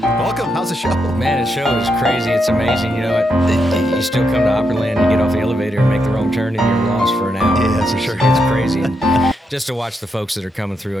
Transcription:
0.03 A#1 A#2 G5
0.44 F3 A#3 D4 A5
0.83 F1 F2 A#5
1.25 F3 A#3 D4 G5
1.66 A#1 A#2 F5
1.87 G5
2.05 F3 A#3 D4 F5
2.27 D#5
2.47 F1 F2
2.68 F5
2.89 F3 A#3 D4
3.09 D#5
3.30 F1 F2
3.51 D5
3.72 F3 A3 C4 C5
3.93 C5
4.13 C2 C3
4.34 D#5
4.56 F3 A3 C4
4.76 D5
4.96 F1 F2 D#5
5.36 F3 A3 C4
5.77 C2 C3
6.18 F3 A3 C4
6.58 A#1 A#2 A#5
6.99 F3 A#3 D4 C6
7.40 F1 F2 D6
7.81 F3 A#3 D4 A#5
8.20 C2 C3 A5
8.40 A#5
8.61 E3 G3 C4
9.02 F1 F2 A5
9.23 G5

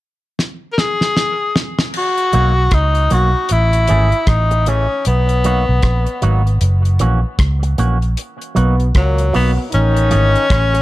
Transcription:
0.39 snare
0.73 A#4
0.78 G#4, snare
1.01 snare
1.17 snare
1.56 snare
1.79 snare
1.94 crash
1.98 F#4
2.18 closed hi-hat
2.33 B1 F#3 A#3 D#4 F#4, closed hi-hat
2.71 C#2 D#4, kick, cross-stick, closed hi-hat
2.95 closed hi-hat
3.10 B1 F#3 A#3 D#4 F#4, closed hi-hat
3.35 muted clean electric guitar stroke
3.49 A1 E4, closed hi-hat
3.73 closed hi-hat
3.88 G#1 E3 A3 C#4 G#4, closed hi-hat
4.12 closed hi-hat
4.27 A1 D#4, kick, cross-stick, closed hi-hat
4.51 muted clean electric guitar stroke, closed hi-hat
4.66 E3 A3 C#4 G#4, closed hi-hat
5.05 B1 B3, closed hi-hat
5.29 closed hi-hat
5.44 F#3 A#3 D#4 F#4, closed hi-hat
5.69 B1
5.82 A#1, kick, cross-stick, closed hi-hat
6.07 closed hi-hat
6.22 G#1 F#3 A#3 D#4 F#4, closed hi-hat
6.46 muted clean electric guitar stroke, closed hi-hat
6.61 F#1, closed hi-hat
6.85 closed hi-hat
6.99 A#1 E3 A#3 C#4 F#4, closed hi-hat
7.39 C#2, kick, cross-stick, closed hi-hat
7.63 muted clean electric guitar stroke, closed hi-hat
7.78 A#1 E3 A#3 C#4 F#4, closed hi-hat
8.02 closed hi-hat
8.17 closed hi-hat
8.41 closed hi-hat
8.55 B1 B2 F#3 A#3 B3 D#4 F#4, closed hi-hat
8.80 closed hi-hat
8.93 C#2 A#2 F#3 A#3, kick, cross-stick, closed hi-hat
9.18 closed hi-hat
9.33 B1 B2 F#3 A#3 B3 D#4 F#4, open hi-hat
9.58 muted clean electric guitar stroke
9.71 A1 D#3 C#4 D#4, closed hi-hat
9.97 closed hi-hat
10.11 G#1 E3 A3 C#4 G#4, closed hi-hat
10.35 closed hi-hat
10.49 A1 C#3 C#4, kick, cross-stick, closed hi-hat
10.74 muted clean electric guitar stroke, closed hi-hat

